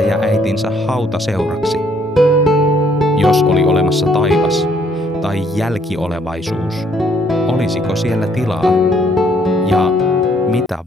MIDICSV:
0, 0, Header, 1, 2, 480
1, 0, Start_track
1, 0, Key_signature, 3, "major"
1, 0, Tempo, 536673
1, 19, Time_signature, 4, 2, 24, 8
1, 9534, End_track
2, 0, Start_track
2, 0, Title_t, "Nylon-string guitar"
2, 0, Program_c, 0, 24
2, 0, Note_on_c, 0, 73, 91
2, 30, Note_on_c, 0, 45, 69
2, 303, Note_on_c, 0, 64, 46
2, 783, Note_on_c, 0, 61, 43
2, 982, Note_off_c, 0, 73, 0
2, 1241, Note_off_c, 0, 64, 0
2, 1244, Note_on_c, 0, 68, 92
2, 1459, Note_on_c, 0, 69, 100
2, 1920, Note_off_c, 0, 45, 0
2, 1924, Note_off_c, 0, 61, 0
2, 1933, Note_off_c, 0, 69, 0
2, 1934, Note_on_c, 0, 50, 75
2, 1936, Note_on_c, 0, 71, 113
2, 1940, Note_off_c, 0, 68, 0
2, 2200, Note_off_c, 0, 71, 0
2, 2203, Note_on_c, 0, 69, 108
2, 2681, Note_off_c, 0, 69, 0
2, 2692, Note_on_c, 0, 69, 100
2, 2890, Note_off_c, 0, 69, 0
2, 2894, Note_on_c, 0, 66, 101
2, 3150, Note_on_c, 0, 64, 83
2, 3622, Note_off_c, 0, 66, 0
2, 3633, Note_on_c, 0, 66, 89
2, 3831, Note_off_c, 0, 50, 0
2, 3848, Note_off_c, 0, 66, 0
2, 3851, Note_on_c, 0, 68, 92
2, 3852, Note_off_c, 0, 64, 0
2, 3862, Note_on_c, 0, 52, 72
2, 4600, Note_on_c, 0, 64, 44
2, 5752, Note_off_c, 0, 64, 0
2, 5775, Note_off_c, 0, 68, 0
2, 5781, Note_on_c, 0, 45, 69
2, 5788, Note_on_c, 0, 69, 42
2, 6057, Note_on_c, 0, 61, 47
2, 6199, Note_on_c, 0, 64, 64
2, 6254, Note_off_c, 0, 69, 0
2, 6258, Note_on_c, 0, 66, 76
2, 6513, Note_off_c, 0, 64, 0
2, 6518, Note_off_c, 0, 52, 0
2, 6524, Note_on_c, 0, 64, 80
2, 6528, Note_on_c, 0, 52, 61
2, 6742, Note_off_c, 0, 61, 0
2, 6745, Note_on_c, 0, 61, 47
2, 7000, Note_off_c, 0, 45, 0
2, 7003, Note_off_c, 0, 61, 0
2, 7003, Note_off_c, 0, 66, 0
2, 7010, Note_on_c, 0, 45, 59
2, 7016, Note_on_c, 0, 61, 44
2, 7217, Note_off_c, 0, 45, 0
2, 7228, Note_on_c, 0, 45, 64
2, 7488, Note_off_c, 0, 45, 0
2, 7494, Note_on_c, 0, 44, 60
2, 7679, Note_off_c, 0, 61, 0
2, 7700, Note_off_c, 0, 64, 0
2, 7702, Note_off_c, 0, 52, 0
2, 7704, Note_off_c, 0, 44, 0
2, 7713, Note_on_c, 0, 42, 67
2, 7719, Note_on_c, 0, 66, 99
2, 7724, Note_on_c, 0, 54, 45
2, 7728, Note_on_c, 0, 57, 47
2, 7732, Note_on_c, 0, 61, 48
2, 7972, Note_off_c, 0, 66, 0
2, 7977, Note_on_c, 0, 68, 97
2, 8186, Note_off_c, 0, 68, 0
2, 8202, Note_on_c, 0, 69, 97
2, 8450, Note_off_c, 0, 54, 0
2, 8454, Note_off_c, 0, 61, 0
2, 8454, Note_on_c, 0, 54, 54
2, 8464, Note_on_c, 0, 61, 45
2, 8671, Note_off_c, 0, 69, 0
2, 8688, Note_on_c, 0, 66, 89
2, 8934, Note_off_c, 0, 61, 0
2, 8939, Note_on_c, 0, 49, 66
2, 8943, Note_on_c, 0, 61, 47
2, 9147, Note_off_c, 0, 49, 0
2, 9151, Note_on_c, 0, 47, 65
2, 9409, Note_off_c, 0, 47, 0
2, 9412, Note_on_c, 0, 49, 59
2, 9534, Note_off_c, 0, 42, 0
2, 9534, Note_off_c, 0, 49, 0
2, 9534, Note_off_c, 0, 54, 0
2, 9534, Note_off_c, 0, 57, 0
2, 9534, Note_off_c, 0, 61, 0
2, 9534, Note_off_c, 0, 66, 0
2, 9534, End_track
0, 0, End_of_file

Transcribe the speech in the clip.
ja äitinsä hautaseuraksi. Jos oli olemassa taivas tai jälkiolevaisuus, olisiko siellä tilaa ja mitä